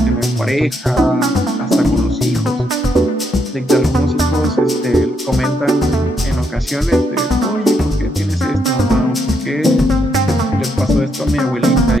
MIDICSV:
0, 0, Header, 1, 5, 480
1, 0, Start_track
1, 0, Tempo, 495868
1, 939, Time_signature, 4, 2, 24, 8
1, 11595, End_track
2, 0, Start_track
2, 0, Title_t, "Synth stab"
2, 0, Program_c, 0, 62
2, 930, Note_on_c, 0, 54, 79
2, 934, Note_on_c, 0, 57, 72
2, 939, Note_on_c, 0, 61, 73
2, 943, Note_on_c, 0, 62, 72
2, 947, Note_on_c, 0, 64, 88
2, 1629, Note_off_c, 0, 54, 0
2, 1631, Note_off_c, 0, 57, 0
2, 1633, Note_off_c, 0, 61, 0
2, 1635, Note_off_c, 0, 62, 0
2, 1637, Note_off_c, 0, 64, 0
2, 1651, Note_on_c, 0, 54, 99
2, 1655, Note_on_c, 0, 57, 91
2, 1659, Note_on_c, 0, 61, 93
2, 1663, Note_on_c, 0, 62, 91
2, 1667, Note_on_c, 0, 64, 108
2, 2602, Note_off_c, 0, 54, 0
2, 2604, Note_off_c, 0, 57, 0
2, 2606, Note_off_c, 0, 61, 0
2, 2608, Note_off_c, 0, 62, 0
2, 2610, Note_off_c, 0, 64, 0
2, 2855, Note_on_c, 0, 59, 77
2, 2857, Note_on_c, 0, 62, 72
2, 2859, Note_on_c, 0, 66, 71
2, 2862, Note_on_c, 0, 67, 71
2, 2864, Note_on_c, 0, 71, 86
2, 2971, Note_off_c, 0, 59, 0
2, 2972, Note_off_c, 0, 62, 0
2, 2973, Note_off_c, 0, 66, 0
2, 2974, Note_off_c, 0, 67, 0
2, 2975, Note_off_c, 0, 71, 0
2, 3575, Note_on_c, 0, 59, 95
2, 3577, Note_on_c, 0, 62, 90
2, 3579, Note_on_c, 0, 66, 89
2, 3582, Note_on_c, 0, 67, 91
2, 3584, Note_on_c, 0, 69, 103
2, 3691, Note_off_c, 0, 59, 0
2, 3692, Note_off_c, 0, 62, 0
2, 3693, Note_off_c, 0, 66, 0
2, 3694, Note_off_c, 0, 67, 0
2, 3695, Note_off_c, 0, 69, 0
2, 4428, Note_on_c, 0, 59, 100
2, 4430, Note_on_c, 0, 62, 86
2, 4432, Note_on_c, 0, 66, 90
2, 4434, Note_on_c, 0, 67, 88
2, 4436, Note_on_c, 0, 69, 111
2, 4752, Note_off_c, 0, 59, 0
2, 4753, Note_off_c, 0, 62, 0
2, 4754, Note_off_c, 0, 66, 0
2, 4755, Note_off_c, 0, 67, 0
2, 4756, Note_off_c, 0, 69, 0
2, 4771, Note_on_c, 0, 59, 74
2, 4775, Note_on_c, 0, 62, 71
2, 4779, Note_on_c, 0, 66, 70
2, 4784, Note_on_c, 0, 67, 74
2, 4788, Note_on_c, 0, 69, 84
2, 5469, Note_off_c, 0, 59, 0
2, 5471, Note_off_c, 0, 62, 0
2, 5473, Note_off_c, 0, 66, 0
2, 5476, Note_off_c, 0, 67, 0
2, 5478, Note_off_c, 0, 69, 0
2, 5491, Note_on_c, 0, 59, 96
2, 5495, Note_on_c, 0, 62, 90
2, 5499, Note_on_c, 0, 66, 94
2, 5504, Note_on_c, 0, 67, 92
2, 5508, Note_on_c, 0, 69, 109
2, 6669, Note_off_c, 0, 59, 0
2, 6671, Note_off_c, 0, 62, 0
2, 6673, Note_off_c, 0, 66, 0
2, 6676, Note_off_c, 0, 67, 0
2, 6678, Note_off_c, 0, 69, 0
2, 6694, Note_on_c, 0, 59, 78
2, 6697, Note_on_c, 0, 62, 71
2, 6699, Note_on_c, 0, 66, 71
2, 6701, Note_on_c, 0, 67, 70
2, 6703, Note_on_c, 0, 71, 87
2, 6811, Note_off_c, 0, 59, 0
2, 6812, Note_off_c, 0, 62, 0
2, 6813, Note_off_c, 0, 66, 0
2, 6814, Note_off_c, 0, 67, 0
2, 6815, Note_off_c, 0, 71, 0
2, 7414, Note_on_c, 0, 59, 97
2, 7416, Note_on_c, 0, 62, 90
2, 7418, Note_on_c, 0, 66, 91
2, 7421, Note_on_c, 0, 67, 90
2, 7422, Note_on_c, 0, 69, 107
2, 7530, Note_off_c, 0, 59, 0
2, 7532, Note_off_c, 0, 62, 0
2, 7532, Note_off_c, 0, 66, 0
2, 7534, Note_off_c, 0, 67, 0
2, 7535, Note_off_c, 0, 69, 0
2, 8610, Note_on_c, 0, 50, 76
2, 8615, Note_on_c, 0, 53, 73
2, 8619, Note_on_c, 0, 57, 70
2, 8623, Note_on_c, 0, 58, 74
2, 8628, Note_on_c, 0, 60, 85
2, 9309, Note_off_c, 0, 50, 0
2, 9311, Note_off_c, 0, 53, 0
2, 9313, Note_off_c, 0, 57, 0
2, 9316, Note_off_c, 0, 58, 0
2, 9318, Note_off_c, 0, 60, 0
2, 9331, Note_on_c, 0, 50, 98
2, 9335, Note_on_c, 0, 53, 88
2, 9339, Note_on_c, 0, 57, 90
2, 9344, Note_on_c, 0, 58, 93
2, 9348, Note_on_c, 0, 60, 108
2, 10509, Note_off_c, 0, 50, 0
2, 10512, Note_off_c, 0, 53, 0
2, 10513, Note_off_c, 0, 57, 0
2, 10516, Note_off_c, 0, 58, 0
2, 10518, Note_off_c, 0, 60, 0
2, 10535, Note_on_c, 0, 50, 80
2, 10538, Note_on_c, 0, 53, 72
2, 10539, Note_on_c, 0, 57, 73
2, 10541, Note_on_c, 0, 58, 73
2, 10544, Note_on_c, 0, 62, 84
2, 10651, Note_off_c, 0, 50, 0
2, 10652, Note_off_c, 0, 53, 0
2, 10653, Note_off_c, 0, 57, 0
2, 10654, Note_off_c, 0, 58, 0
2, 10655, Note_off_c, 0, 62, 0
2, 11255, Note_on_c, 0, 50, 103
2, 11257, Note_on_c, 0, 53, 92
2, 11259, Note_on_c, 0, 57, 88
2, 11261, Note_on_c, 0, 58, 90
2, 11264, Note_on_c, 0, 60, 104
2, 11371, Note_off_c, 0, 50, 0
2, 11372, Note_off_c, 0, 53, 0
2, 11373, Note_off_c, 0, 57, 0
2, 11374, Note_off_c, 0, 58, 0
2, 11375, Note_off_c, 0, 60, 0
2, 11595, End_track
3, 0, Start_track
3, 0, Title_t, "Synth pluck"
3, 0, Program_c, 1, 84
3, 939, Note_on_c, 1, 59, 99
3, 994, Note_off_c, 1, 59, 0
3, 1179, Note_on_c, 1, 61, 104
3, 1234, Note_off_c, 1, 61, 0
3, 1311, Note_on_c, 1, 59, 78
3, 1385, Note_off_c, 1, 59, 0
3, 1419, Note_on_c, 1, 57, 86
3, 1510, Note_off_c, 1, 57, 0
3, 2379, Note_on_c, 1, 59, 99
3, 2434, Note_off_c, 1, 59, 0
3, 2619, Note_on_c, 1, 62, 101
3, 2674, Note_off_c, 1, 62, 0
3, 2752, Note_on_c, 1, 59, 80
3, 2826, Note_off_c, 1, 59, 0
3, 2860, Note_on_c, 1, 57, 80
3, 2950, Note_off_c, 1, 57, 0
3, 3820, Note_on_c, 1, 59, 99
3, 3874, Note_off_c, 1, 59, 0
3, 4060, Note_on_c, 1, 62, 102
3, 4114, Note_off_c, 1, 62, 0
3, 4193, Note_on_c, 1, 59, 73
3, 4266, Note_off_c, 1, 59, 0
3, 4300, Note_on_c, 1, 57, 84
3, 4391, Note_off_c, 1, 57, 0
3, 5260, Note_on_c, 1, 62, 85
3, 5350, Note_off_c, 1, 62, 0
3, 5500, Note_on_c, 1, 62, 99
3, 5554, Note_off_c, 1, 62, 0
3, 5633, Note_on_c, 1, 59, 78
3, 5706, Note_off_c, 1, 59, 0
3, 5741, Note_on_c, 1, 57, 82
3, 5831, Note_off_c, 1, 57, 0
3, 6700, Note_on_c, 1, 62, 84
3, 6790, Note_off_c, 1, 62, 0
3, 6939, Note_on_c, 1, 62, 101
3, 6994, Note_off_c, 1, 62, 0
3, 7073, Note_on_c, 1, 59, 81
3, 7146, Note_off_c, 1, 59, 0
3, 7179, Note_on_c, 1, 57, 87
3, 7270, Note_off_c, 1, 57, 0
3, 8139, Note_on_c, 1, 60, 83
3, 8230, Note_off_c, 1, 60, 0
3, 8379, Note_on_c, 1, 60, 101
3, 8434, Note_off_c, 1, 60, 0
3, 8513, Note_on_c, 1, 58, 76
3, 8586, Note_off_c, 1, 58, 0
3, 8620, Note_on_c, 1, 57, 83
3, 8710, Note_off_c, 1, 57, 0
3, 9581, Note_on_c, 1, 60, 80
3, 9671, Note_off_c, 1, 60, 0
3, 9820, Note_on_c, 1, 60, 102
3, 9874, Note_off_c, 1, 60, 0
3, 9953, Note_on_c, 1, 58, 75
3, 10026, Note_off_c, 1, 58, 0
3, 10060, Note_on_c, 1, 57, 84
3, 10150, Note_off_c, 1, 57, 0
3, 11020, Note_on_c, 1, 60, 83
3, 11110, Note_off_c, 1, 60, 0
3, 11259, Note_on_c, 1, 60, 102
3, 11313, Note_off_c, 1, 60, 0
3, 11391, Note_on_c, 1, 58, 79
3, 11465, Note_off_c, 1, 58, 0
3, 11499, Note_on_c, 1, 57, 78
3, 11590, Note_off_c, 1, 57, 0
3, 11595, End_track
4, 0, Start_track
4, 0, Title_t, "FM bass"
4, 0, Program_c, 2, 39
4, 0, Note_on_c, 2, 35, 85
4, 138, Note_off_c, 2, 35, 0
4, 219, Note_on_c, 2, 47, 79
4, 351, Note_on_c, 2, 45, 93
4, 366, Note_off_c, 2, 47, 0
4, 491, Note_off_c, 2, 45, 0
4, 591, Note_on_c, 2, 47, 78
4, 658, Note_off_c, 2, 47, 0
4, 831, Note_on_c, 2, 47, 108
4, 898, Note_off_c, 2, 47, 0
4, 939, Note_on_c, 2, 35, 94
4, 1021, Note_off_c, 2, 35, 0
4, 1311, Note_on_c, 2, 42, 83
4, 1378, Note_off_c, 2, 42, 0
4, 1791, Note_on_c, 2, 33, 86
4, 1858, Note_off_c, 2, 33, 0
4, 1899, Note_on_c, 2, 35, 85
4, 2058, Note_off_c, 2, 35, 0
4, 2140, Note_on_c, 2, 47, 84
4, 2272, Note_on_c, 2, 45, 93
4, 2286, Note_off_c, 2, 47, 0
4, 2411, Note_off_c, 2, 45, 0
4, 2513, Note_on_c, 2, 47, 77
4, 2579, Note_off_c, 2, 47, 0
4, 2753, Note_on_c, 2, 28, 104
4, 2819, Note_off_c, 2, 28, 0
4, 2860, Note_on_c, 2, 40, 99
4, 2942, Note_off_c, 2, 40, 0
4, 3233, Note_on_c, 2, 35, 85
4, 3299, Note_off_c, 2, 35, 0
4, 3713, Note_on_c, 2, 38, 84
4, 3779, Note_off_c, 2, 38, 0
4, 3820, Note_on_c, 2, 40, 85
4, 3978, Note_off_c, 2, 40, 0
4, 4061, Note_on_c, 2, 40, 89
4, 4352, Note_off_c, 2, 40, 0
4, 4779, Note_on_c, 2, 40, 95
4, 4862, Note_off_c, 2, 40, 0
4, 5154, Note_on_c, 2, 35, 83
4, 5219, Note_off_c, 2, 35, 0
4, 5633, Note_on_c, 2, 38, 86
4, 5699, Note_off_c, 2, 38, 0
4, 5741, Note_on_c, 2, 40, 86
4, 5899, Note_off_c, 2, 40, 0
4, 5980, Note_on_c, 2, 28, 81
4, 6114, Note_on_c, 2, 38, 91
4, 6128, Note_off_c, 2, 28, 0
4, 6253, Note_off_c, 2, 38, 0
4, 6353, Note_on_c, 2, 28, 79
4, 6419, Note_off_c, 2, 28, 0
4, 6593, Note_on_c, 2, 28, 105
4, 6659, Note_off_c, 2, 28, 0
4, 6701, Note_on_c, 2, 40, 96
4, 6782, Note_off_c, 2, 40, 0
4, 7072, Note_on_c, 2, 35, 84
4, 7139, Note_off_c, 2, 35, 0
4, 7551, Note_on_c, 2, 38, 88
4, 7618, Note_off_c, 2, 38, 0
4, 7659, Note_on_c, 2, 31, 84
4, 7818, Note_off_c, 2, 31, 0
4, 7898, Note_on_c, 2, 43, 80
4, 8031, Note_on_c, 2, 41, 94
4, 8045, Note_off_c, 2, 43, 0
4, 8171, Note_off_c, 2, 41, 0
4, 8271, Note_on_c, 2, 43, 78
4, 8338, Note_off_c, 2, 43, 0
4, 8512, Note_on_c, 2, 43, 102
4, 8579, Note_off_c, 2, 43, 0
4, 8620, Note_on_c, 2, 31, 101
4, 8702, Note_off_c, 2, 31, 0
4, 8992, Note_on_c, 2, 38, 85
4, 9059, Note_off_c, 2, 38, 0
4, 9472, Note_on_c, 2, 29, 85
4, 9539, Note_off_c, 2, 29, 0
4, 9579, Note_on_c, 2, 31, 85
4, 9738, Note_off_c, 2, 31, 0
4, 9819, Note_on_c, 2, 43, 81
4, 9952, Note_on_c, 2, 41, 92
4, 9967, Note_off_c, 2, 43, 0
4, 10092, Note_off_c, 2, 41, 0
4, 10192, Note_on_c, 2, 43, 78
4, 10259, Note_off_c, 2, 43, 0
4, 10432, Note_on_c, 2, 43, 105
4, 10499, Note_off_c, 2, 43, 0
4, 10540, Note_on_c, 2, 31, 94
4, 10622, Note_off_c, 2, 31, 0
4, 10912, Note_on_c, 2, 38, 85
4, 10979, Note_off_c, 2, 38, 0
4, 11392, Note_on_c, 2, 29, 86
4, 11459, Note_off_c, 2, 29, 0
4, 11499, Note_on_c, 2, 31, 87
4, 11595, Note_off_c, 2, 31, 0
4, 11595, End_track
5, 0, Start_track
5, 0, Title_t, "Drums"
5, 216, Note_on_c, 9, 82, 103
5, 313, Note_off_c, 9, 82, 0
5, 353, Note_on_c, 9, 82, 55
5, 450, Note_off_c, 9, 82, 0
5, 458, Note_on_c, 9, 82, 43
5, 555, Note_off_c, 9, 82, 0
5, 697, Note_on_c, 9, 82, 93
5, 794, Note_off_c, 9, 82, 0
5, 831, Note_on_c, 9, 82, 55
5, 928, Note_off_c, 9, 82, 0
5, 936, Note_on_c, 9, 82, 40
5, 1032, Note_off_c, 9, 82, 0
5, 1184, Note_on_c, 9, 82, 93
5, 1280, Note_off_c, 9, 82, 0
5, 1307, Note_on_c, 9, 63, 73
5, 1313, Note_on_c, 9, 82, 51
5, 1404, Note_off_c, 9, 63, 0
5, 1410, Note_off_c, 9, 82, 0
5, 1422, Note_on_c, 9, 82, 41
5, 1519, Note_off_c, 9, 82, 0
5, 1664, Note_on_c, 9, 82, 94
5, 1761, Note_off_c, 9, 82, 0
5, 1788, Note_on_c, 9, 64, 91
5, 1793, Note_on_c, 9, 82, 51
5, 1885, Note_off_c, 9, 64, 0
5, 1890, Note_off_c, 9, 82, 0
5, 1902, Note_on_c, 9, 82, 39
5, 1999, Note_off_c, 9, 82, 0
5, 2144, Note_on_c, 9, 82, 102
5, 2241, Note_off_c, 9, 82, 0
5, 2270, Note_on_c, 9, 82, 59
5, 2277, Note_on_c, 9, 64, 75
5, 2367, Note_off_c, 9, 82, 0
5, 2374, Note_off_c, 9, 64, 0
5, 2382, Note_on_c, 9, 82, 38
5, 2479, Note_off_c, 9, 82, 0
5, 2619, Note_on_c, 9, 82, 90
5, 2716, Note_off_c, 9, 82, 0
5, 2752, Note_on_c, 9, 82, 51
5, 2849, Note_off_c, 9, 82, 0
5, 2863, Note_on_c, 9, 82, 37
5, 2960, Note_off_c, 9, 82, 0
5, 3098, Note_on_c, 9, 82, 95
5, 3195, Note_off_c, 9, 82, 0
5, 3228, Note_on_c, 9, 63, 72
5, 3235, Note_on_c, 9, 82, 52
5, 3325, Note_off_c, 9, 63, 0
5, 3332, Note_off_c, 9, 82, 0
5, 3341, Note_on_c, 9, 82, 41
5, 3438, Note_off_c, 9, 82, 0
5, 3576, Note_on_c, 9, 82, 100
5, 3673, Note_off_c, 9, 82, 0
5, 3717, Note_on_c, 9, 82, 57
5, 3720, Note_on_c, 9, 64, 92
5, 3814, Note_off_c, 9, 82, 0
5, 3817, Note_off_c, 9, 64, 0
5, 3820, Note_on_c, 9, 82, 40
5, 3916, Note_off_c, 9, 82, 0
5, 4057, Note_on_c, 9, 82, 98
5, 4154, Note_off_c, 9, 82, 0
5, 4200, Note_on_c, 9, 82, 51
5, 4297, Note_off_c, 9, 82, 0
5, 4298, Note_on_c, 9, 82, 37
5, 4395, Note_off_c, 9, 82, 0
5, 4540, Note_on_c, 9, 82, 93
5, 4637, Note_off_c, 9, 82, 0
5, 4675, Note_on_c, 9, 82, 54
5, 4771, Note_off_c, 9, 82, 0
5, 4783, Note_on_c, 9, 82, 37
5, 4880, Note_off_c, 9, 82, 0
5, 5022, Note_on_c, 9, 82, 87
5, 5118, Note_off_c, 9, 82, 0
5, 5152, Note_on_c, 9, 63, 64
5, 5154, Note_on_c, 9, 82, 48
5, 5249, Note_off_c, 9, 63, 0
5, 5251, Note_off_c, 9, 82, 0
5, 5266, Note_on_c, 9, 82, 37
5, 5363, Note_off_c, 9, 82, 0
5, 5501, Note_on_c, 9, 82, 85
5, 5598, Note_off_c, 9, 82, 0
5, 5630, Note_on_c, 9, 64, 84
5, 5631, Note_on_c, 9, 82, 53
5, 5727, Note_off_c, 9, 64, 0
5, 5728, Note_off_c, 9, 82, 0
5, 5730, Note_on_c, 9, 82, 35
5, 5827, Note_off_c, 9, 82, 0
5, 5983, Note_on_c, 9, 82, 84
5, 6080, Note_off_c, 9, 82, 0
5, 6110, Note_on_c, 9, 64, 70
5, 6116, Note_on_c, 9, 82, 47
5, 6207, Note_off_c, 9, 64, 0
5, 6212, Note_off_c, 9, 82, 0
5, 6216, Note_on_c, 9, 82, 37
5, 6312, Note_off_c, 9, 82, 0
5, 6460, Note_on_c, 9, 82, 92
5, 6557, Note_off_c, 9, 82, 0
5, 6594, Note_on_c, 9, 82, 51
5, 6691, Note_off_c, 9, 82, 0
5, 6701, Note_on_c, 9, 82, 36
5, 6798, Note_off_c, 9, 82, 0
5, 6946, Note_on_c, 9, 82, 88
5, 7043, Note_off_c, 9, 82, 0
5, 7075, Note_on_c, 9, 63, 58
5, 7075, Note_on_c, 9, 82, 49
5, 7172, Note_off_c, 9, 63, 0
5, 7172, Note_off_c, 9, 82, 0
5, 7178, Note_on_c, 9, 82, 36
5, 7275, Note_off_c, 9, 82, 0
5, 7423, Note_on_c, 9, 82, 92
5, 7520, Note_off_c, 9, 82, 0
5, 7542, Note_on_c, 9, 64, 90
5, 7552, Note_on_c, 9, 82, 52
5, 7639, Note_off_c, 9, 64, 0
5, 7648, Note_off_c, 9, 82, 0
5, 7655, Note_on_c, 9, 82, 36
5, 7752, Note_off_c, 9, 82, 0
5, 7895, Note_on_c, 9, 82, 90
5, 7991, Note_off_c, 9, 82, 0
5, 8033, Note_on_c, 9, 82, 45
5, 8130, Note_off_c, 9, 82, 0
5, 8136, Note_on_c, 9, 82, 37
5, 8233, Note_off_c, 9, 82, 0
5, 8377, Note_on_c, 9, 82, 88
5, 8473, Note_off_c, 9, 82, 0
5, 8510, Note_on_c, 9, 82, 54
5, 8607, Note_off_c, 9, 82, 0
5, 8614, Note_on_c, 9, 82, 38
5, 8710, Note_off_c, 9, 82, 0
5, 8861, Note_on_c, 9, 82, 92
5, 8957, Note_off_c, 9, 82, 0
5, 8989, Note_on_c, 9, 63, 62
5, 8990, Note_on_c, 9, 82, 47
5, 9086, Note_off_c, 9, 63, 0
5, 9087, Note_off_c, 9, 82, 0
5, 9096, Note_on_c, 9, 82, 32
5, 9193, Note_off_c, 9, 82, 0
5, 9334, Note_on_c, 9, 82, 86
5, 9430, Note_off_c, 9, 82, 0
5, 9472, Note_on_c, 9, 82, 47
5, 9477, Note_on_c, 9, 64, 86
5, 9569, Note_off_c, 9, 82, 0
5, 9574, Note_off_c, 9, 64, 0
5, 9580, Note_on_c, 9, 82, 35
5, 9677, Note_off_c, 9, 82, 0
5, 9819, Note_on_c, 9, 82, 87
5, 9916, Note_off_c, 9, 82, 0
5, 9951, Note_on_c, 9, 64, 78
5, 9955, Note_on_c, 9, 82, 49
5, 10048, Note_off_c, 9, 64, 0
5, 10052, Note_off_c, 9, 82, 0
5, 10054, Note_on_c, 9, 82, 35
5, 10151, Note_off_c, 9, 82, 0
5, 10298, Note_on_c, 9, 82, 88
5, 10395, Note_off_c, 9, 82, 0
5, 10436, Note_on_c, 9, 82, 51
5, 10533, Note_off_c, 9, 82, 0
5, 10548, Note_on_c, 9, 82, 36
5, 10645, Note_off_c, 9, 82, 0
5, 10780, Note_on_c, 9, 82, 89
5, 10877, Note_off_c, 9, 82, 0
5, 10913, Note_on_c, 9, 63, 55
5, 10920, Note_on_c, 9, 82, 50
5, 11009, Note_off_c, 9, 63, 0
5, 11017, Note_off_c, 9, 82, 0
5, 11025, Note_on_c, 9, 82, 37
5, 11122, Note_off_c, 9, 82, 0
5, 11264, Note_on_c, 9, 82, 82
5, 11361, Note_off_c, 9, 82, 0
5, 11389, Note_on_c, 9, 82, 53
5, 11397, Note_on_c, 9, 64, 88
5, 11486, Note_off_c, 9, 82, 0
5, 11493, Note_off_c, 9, 64, 0
5, 11498, Note_on_c, 9, 82, 35
5, 11594, Note_off_c, 9, 82, 0
5, 11595, End_track
0, 0, End_of_file